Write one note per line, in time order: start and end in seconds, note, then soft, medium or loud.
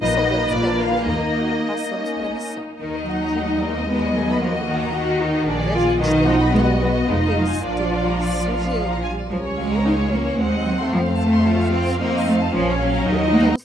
0.00 0.40 A#1 medium
0.00 0.40 A#2 medium
0.00 0.10 A#3 soft
0.00 2.60 A#3 medium
0.00 0.48 D#4 medium
0.00 1.05 B4 medium
0.00 0.51 D#5 medium
0.11 0.24 D#4 soft
0.24 0.38 F#4 soft
0.38 0.52 D#4 soft
0.52 0.96 A#1 soft
0.52 0.96 A#2 medium
0.52 0.65 A#3 soft
0.52 1.09 F4 soft
0.52 0.80 D5 medium
0.66 0.80 D4 soft
0.80 0.94 F4 soft
0.80 1.09 F5 soft
0.94 1.09 G#4 soft
1.08 1.54 D#2 soft
1.08 1.23 A#3 soft
1.08 2.57 D#4 soft
1.08 1.61 A#4 soft
1.08 2.50 D#5 soft
1.23 1.38 D#4 soft
1.39 1.52 F#4 soft
1.53 1.67 D#4 soft
1.67 1.94 A#3 soft
1.96 2.52 C#4 soft
2.54 2.80 D#4 soft
2.80 5.42 D#2 soft
2.80 3.05 D#3 soft
2.80 3.84 D#4 soft
2.80 4.37 D#4 soft
2.80 2.93 A#4 soft
2.80 5.42 D#5 soft
2.95 3.08 D#5 soft
3.07 3.61 F#3 medium
3.07 3.22 F#5 soft
3.23 3.35 A#5 soft
3.36 3.48 F#5 soft
3.50 3.62 D#5 soft
3.61 3.87 A#3 medium
3.61 3.75 A#4 soft
3.76 3.88 D#5 soft
3.87 4.13 G#3 medium
3.87 4.41 B3 soft
3.87 4.00 B4 soft
4.02 4.15 D#5 soft
4.14 4.41 F#3 medium
4.14 4.28 G#5 soft
4.29 4.41 B5 soft
4.41 4.49 F3 medium
4.41 4.94 A#3 soft
4.41 5.44 F#4 soft
4.41 4.54 A#4 soft
4.56 4.68 D#5 soft
4.68 4.93 D#3 medium
4.68 4.81 F#5 soft
4.82 4.94 A#5 soft
4.94 5.72 D#3 medium
4.94 5.20 F#4 medium
4.94 5.07 F#5 soft
5.08 5.20 D#5 soft
5.20 5.46 D#4 medium
5.20 5.33 A#4 soft
5.32 5.46 D#5 soft
5.45 6.00 A#1 medium
5.45 5.55 D4 medium
5.45 5.99 G#4 medium
5.45 5.58 A#4 soft
5.45 6.00 D5 soft
5.60 5.73 D5 soft
5.73 6.00 F4 medium
5.73 5.86 F5 soft
5.87 6.00 G#5 soft
6.00 7.09 B1 medium
6.00 6.25 D#3 medium
6.00 6.53 D#4 medium
6.00 7.07 F#4 soft
6.00 6.12 B4 soft
6.00 7.61 D#5 medium
6.13 6.26 D#5 soft
6.26 6.34 F3 medium
6.26 6.40 F#5 medium
6.39 6.53 B5 soft
6.52 6.61 G#3 medium
6.52 7.09 B3 medium
6.52 6.67 F#5 soft
6.66 6.81 D#5 soft
6.80 6.88 F#3 medium
6.80 6.94 B4 soft
6.94 7.08 D#5 soft
7.08 7.63 F1 soft
7.08 7.17 G#3 medium
7.08 7.64 D#4 medium
7.08 9.10 F4 soft
7.08 7.21 B4 soft
7.21 7.36 D#5 soft
7.36 7.44 F#3 medium
7.36 7.50 F5 soft
7.50 7.64 G#5 soft
7.64 9.08 A#1 soft
7.64 9.00 F3 medium
7.64 9.00 D4 soft
7.64 7.77 A#4 soft
7.64 8.13 D5 soft
7.78 7.92 D5 soft
7.92 8.06 F5 soft
8.06 8.20 A#5 soft
8.19 8.45 D5 soft
8.19 8.34 F5 soft
8.33 8.47 D5 soft
8.47 8.61 A#4 soft
8.47 9.03 F5 soft
8.61 8.75 D5 soft
8.74 8.89 F5 soft
8.89 9.03 A#5 soft
9.01 9.16 F5 soft
9.01 9.10 G#5 soft
9.16 9.30 D5 soft
9.30 10.35 C#2 soft
9.30 9.38 F3 medium
9.30 10.35 C#4 soft
9.30 9.43 A#4 soft
9.30 10.35 C#5 soft
9.45 9.58 C#5 soft
9.58 10.11 G#3 medium
9.58 9.71 F5 soft
9.71 9.85 A#5 soft
9.84 9.93 D#4 soft
9.84 9.98 F5 soft
9.99 10.12 C#5 soft
10.12 10.39 A#3 soft
10.12 10.38 C#4 soft
10.12 10.26 A#4 soft
10.26 10.39 C#5 soft
10.38 10.93 D#2 soft
10.38 10.66 G#3 medium
10.38 10.93 C4 soft
10.38 12.01 C4 soft
10.38 10.52 C5 soft
10.38 10.92 F#5 soft
10.52 10.66 D#5 soft
10.65 10.73 F#3 medium
10.65 10.80 F#5 soft
10.79 10.93 C6 soft
10.92 12.51 F2 medium
10.92 11.01 F3 medium
10.92 11.47 A3 soft
10.92 11.05 C5 soft
10.92 13.07 F5 soft
11.06 11.20 F5 soft
11.19 11.72 A3 medium
11.19 11.33 A5 soft
11.32 11.46 C6 soft
11.46 12.00 F4 medium
11.46 11.60 A5 soft
11.59 11.73 F5 soft
11.72 12.00 C4 medium
11.72 11.86 C5 soft
11.87 12.00 F5 soft
12.00 12.27 A#3 medium
12.00 12.53 C4 medium
12.00 12.54 D#4 medium
12.00 12.13 C5 soft
12.14 12.27 D#5 soft
12.27 12.35 A3 medium
12.27 12.41 F5 soft
12.41 12.54 A5 soft
12.54 13.07 A#1 medium
12.54 12.80 F3 medium
12.54 13.06 C#4 medium
12.54 13.08 C#4 soft
12.54 12.67 A#4 soft
12.68 12.81 C#5 soft
12.81 13.34 F#3 medium
12.81 12.94 F5 soft
12.94 13.08 A#5 soft
13.07 13.56 D#2 medium
13.07 13.56 D#4 medium
13.07 13.56 D#4 soft
13.07 13.20 A#4 soft
13.07 13.56 D#5 soft
13.21 13.35 D#5 soft
13.35 13.49 A#3 medium
13.35 13.49 F#5 soft
13.49 13.56 F#3 medium
13.49 13.56 A#5 soft